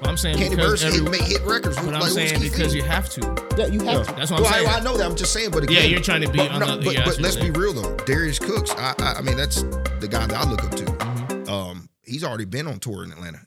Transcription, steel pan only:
\new Staff \with { instrumentName = "Steel pan" } { \time 4/4 \key f \minor \tempo 4 = 104 c''16 r16 g'16 bes'16 r8 c''16 c''16 bes'16 r8 c''16 r4 | bes'16 r16 c''16 c''16 r8 g'16 bes'16 c''16 r8 c''16 c''8. r16 | c''16 r16 aes'16 bes'16 r8 c''16 c''16 bes'16 r8 c''16 r4 | c''16 r16 bes'16 c''16 r8 bes'16 c''16 bes'16 r8 aes'16 r4 |
c''16 r16 bes'16 c''16 r8 c''16 g'16 g'16 r8 bes'16 r4 | }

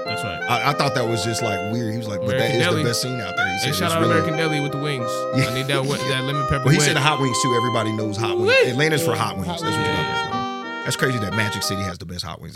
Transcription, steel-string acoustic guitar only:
\new Staff \with { instrumentName = "Steel-string acoustic guitar" } { \time 12/8 \key c \major \tempo 4. = 60 << { <c' a'>16 c''16 a'8 c'8 a'16 c''16 a'8 c'8 c''8 a'8 c'2 | <g e' g' c''>8 g'8 e'8 c''8 g'8 e'8 g'8 g'8 e'8 a'16 c''16 g'8 e'8 | d''8 d''8 g'8 d''8 d''8 g'8 g'8 b8 e'16 g'8. g'8 g'8 | } \\ { f4. f4. f4. f8 e8 d8 | c4. c4. c4. c4. | g4. g4. g4. g4. | } >> }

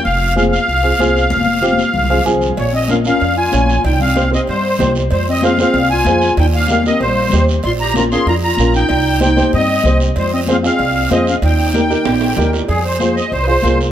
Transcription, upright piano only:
\new Staff \with { instrumentName = "Upright piano" } { \time 4/4 \key f \minor \tempo 4 = 190 << { r1 | r2 r8 f''8 aes''4 | r1 | r1 |
r1 | r1 | r1 | r1 |
r1 | r1 | r1 | } \\ { r4 <c' f' aes'>8 r4 <c' f' aes'>8 <c' f' aes'>8 r8 | r4 <c' f' g'>8 r4 <c' f' aes'>8 <c' f' aes'>8 r8 | r4 <des' f' bes'>8 <des' f' bes'>8 r4 <des' f' des''>8 r8 | r4 <ees' g' c''>8 <ees' g' c''>8 r4 <ees' g' c''>8 r8 |
r4 <f' aes' c''>8 <f' aes' c''>8 r4 <f' aes' c''>8 r8 | r4 <ees' g' bes'>8 <ees' g' bes'>8 r4 <ees' g' c''>8 r8 | r4 <des' f' bes'>8 <des' f' bes'>8 r4 <des' f' bes'>8 r8 | r4 <ees' g' c''>8 <ees' g' c''>8 r4 <ees' g' c''>8 r8 |
r4 <f' aes' c''>8 <f' aes' ees''>8 r4 <f' aes' c''>8 r8 | r4 <ees' g' bes'>8 <ees' g' bes'>8 r4 <ees' g' bes'>8 r8 | r4 <f' aes' c''>8 r4 <f' aes' c''>8 <f' aes' bes'>8 r8 | } >> }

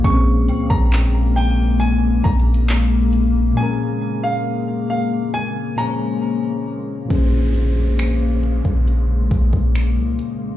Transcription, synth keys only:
\new Staff \with { instrumentName = "Synth keys" } { \time 4/4 \key bes \dorian \tempo 4 = 68 <bes, f c' des' aes'>1 | <bes, f des' aes' bes'>2~ <bes, f des' aes' bes'>8 <bes, f des' aes' c'' des''>4. | <bes, f des' aes' c''>1 | }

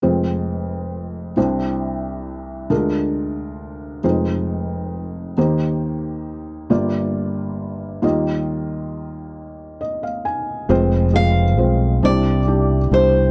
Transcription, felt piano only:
<<
  \new Staff \with { instrumentName = "Felt piano" } { \time 6/8 \key f \dorian \tempo 4. = 45 << { r2. | r2. | r2. | r2 ees''16 f''16 aes''8 |
r2. | } \\ { <aes c' f' c''>4. <g d' e' c''>4. | <aes d' f' bes'>4. <aes ees' f' c''>4. | <bes ees' g' c''>4. <bes f' g' d''>4. | <g bes f' ees''>2. |
<aes c' f' c''>8 <aes c' f' c''>8 <aes c' f' c''>8 <g d' e' c''>8 <g d' e' g'>8 <g d' e' c''>8 | } >> }
  \new Staff \with { instrumentName = "Felt piano" } { \clef bass \time 6/8 \key f \dorian <f,, f,>4. <c, c>4. | <d, d>4. <f,, f,>4. | <ees, ees>4. <g,, g,>4. | <ees, ees>2. |
<f,, f,>4. <c, c>4. | }
>>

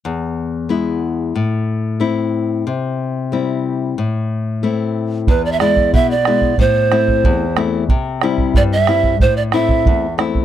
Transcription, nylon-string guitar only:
\new Staff \with { instrumentName = "Nylon-string guitar" } { \time 2/4 \key a \minor \tempo 4 = 92 e,4 <gis b e'>4 | a,4 <a c' e'>4 | c4 <g c' e'>4 | a,4 <a c' e'>4 |
e,8 <gis b e'>8 b,8 <gis b e'>8 | a,8 <a c' e'>8 e,8 <a c' e'>8 | c8 <g c' e'>8 g,8 <g c' e'>8 | a,8 <a c' e'>8 e,8 <a c' e'>8 | }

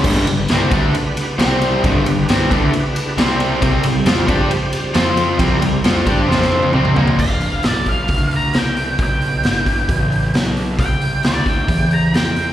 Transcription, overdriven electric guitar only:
\new Staff \with { instrumentName = "Overdriven electric guitar" } { \clef bass \time 4/4 \key g \mixolydian \tempo 4 = 134 <g, d g>8 <g, d>8 <c g c'>8 <d a d'>8 r4 <c g c'>4 | <g, d g>8 <g, d>8 <c g c'>8 <d a d'>8 r4 <c g c'>4 | <c g c'>8 <c g>8 <f c' f'>8 <g d' g'>8 r4 <f c' f'>4 | <c g c'>8 <c g>8 <f c' f'>8 <g d' g'>8 <f c' f'>4 <c g c'>8 <bes, f bes>8 |
r1 | r1 | r1 | }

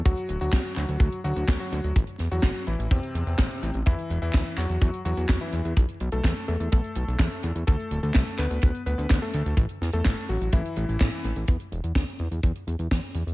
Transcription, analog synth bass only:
\new Staff \with { instrumentName = "Analog synth bass" } { \clef bass \time 4/4 \key d \mixolydian \tempo 4 = 126 d,16 r16 d,,16 d,16 c,16 r16 d,16 d,16 d,16 r16 d,16 d,16 d,16 r16 d,16 d,16 | a,,16 r16 e,16 e,16 a,,16 r16 a,,16 a,,16 e,16 r16 e,16 e,16 a,,16 r16 a,,16 a,,16 | e,16 r16 e,,16 e,16 d,16 r16 e,16 e,16 e,16 r16 e,16 e,16 e,16 r16 e,16 e,16 | b,,16 r16 b,,16 b,,16 e,16 r16 e,16 e,16 b,,16 r16 b,,16 b,,16 e,16 r16 e,16 e,16 |
d,16 r16 d,,16 d,16 c,16 r16 d,16 d,16 d,16 r16 d,16 d,16 d,16 r16 d,16 d,16 | a,,16 r16 e,16 e,16 a,,16 r16 a,,16 a,,16 a,,16 r16 a,,16 a,,16 a,,16 r16 a,,16 a,,16 | e,16 r16 e,,16 e,16 d,16 r16 e,16 e,16 e,16 r16 e,16 e,16 e,16 r16 e,16 e,16 | }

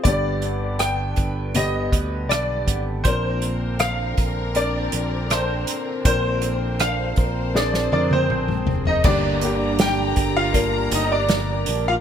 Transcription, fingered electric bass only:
\new Staff \with { instrumentName = "Fingered electric bass" } { \clef bass \time 4/4 \key g \phrygian \tempo 4 = 80 g,,4. g,,4 d,8 b,,8 aes,,8 | bes,,4. bes,,4 bes,,4 r8 | bes,,4. bes,,4 f,8 bes,,8 f,,8 | g,,4. g,,4 g,,4 bes,,8 | }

